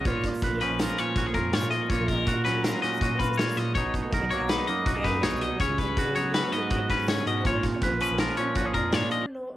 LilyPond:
<<
  \new Staff \with { instrumentName = "Clean electric guitar" } { \time 5/4 \key ais \phrygian \tempo 4 = 162 cis''8 r4 b'8 ais'8 cis''4 ais'8 cis''8 dis''8 | cis''8 ais'4 b'8 ais'8 dis''4 b'8 cis''8 dis''8 | cis''8 r4 cis''8 b'8 dis''4 b'8 cis''8 dis''8 | cis''8 b'4 cis''8 b'8 dis''4 b'8 cis''8 dis''8 |
cis''8 r4 b'8 ais'8 cis''4 ais'8 cis''8 dis''8 | }
  \new Staff \with { instrumentName = "Clean electric guitar" } { \time 5/4 \key ais \phrygian << { eis'4 b'8 cis'8 eis'8 cis'8 fis'16 gis'16 eis'8 eis'4 | eis'4 fis'8 cis'8 eis'8 cis'8 fis'8 eis'8 eis'4 | dis'4 ais'8 ais8 dis'8 ais8 fis'16 gis'16 dis'8 dis'4 | cis'4 fis'8 b8 cis'8 b8 fis'8 cis'4. |
eis'4 b'8 cis'8 eis'8 cis'8 fis'16 gis'16 eis'8 eis'4 | } \\ { ais,4. eis4 ais,4. ais,4 | ais,4. fis4 ais,4. ais,4 | b,4. fis4 fis,4. b,4 | cis4. fis4 gis,4. cis8 b,8 |
ais,4. eis4 ais,4. ais,4 | } >> }
  \new Staff \with { instrumentName = "Tine electric piano" } { \clef bass \time 5/4 \key ais \phrygian ais,,16 gis,8 r16 ais,,16 ais,,16 r16 ais,,8 r8. ais,,8 eis,8 gis,16 ais,8 r16 | ais,,16 ais,,8. ais,16 ais,8 ais,8 r8. ais,4. ais,8 | b,,16 ais,,8 r16 b,,16 b,,16 r16 b,,8 r8. b,,8 fis,8 ais,,16 bis,,8 r16 | cis,16 cis,8. cis16 cis8 cis8 r8. gis,4. gis,8 |
ais,,16 gis,8 r16 ais,,16 ais,,16 r16 ais,,8 r8. ais,,8 eis,8 gis,16 ais,8 r16 | }
  \new DrumStaff \with { instrumentName = "Drums" } \drummode { \time 5/4 <hh bd>8 <hh bd sn>8 <hh bd>8 hh8 <hh sn>8 hh8 <hh bd sn>8 <hh bd>8 <hh sn>8 hh8 | <hh bd>8 <hh bd>8 <hh bd>8 <hh sn>8 <hh sn>8 <hh sn>8 <hh bd>8 <hh bd>8 <hh sn>8 <hh sn>8 | <hh bd>8 <hh bd>8 <hh bd>8 hh8 <hh sn>8 hh8 <hh bd>8 <hh bd sn>8 <hh sn>8 hh8 | <hh bd>8 <hh bd>8 <hh bd>8 hh8 <hh sn>8 hh8 <hh bd>8 <hh bd sn>8 <hh sn>8 hh8 |
<hh bd>8 <hh bd sn>8 <hh bd sn>8 hh8 <hh sn>8 hh8 <hh bd>8 <hh bd>8 <hh sn>8 hh8 | }
>>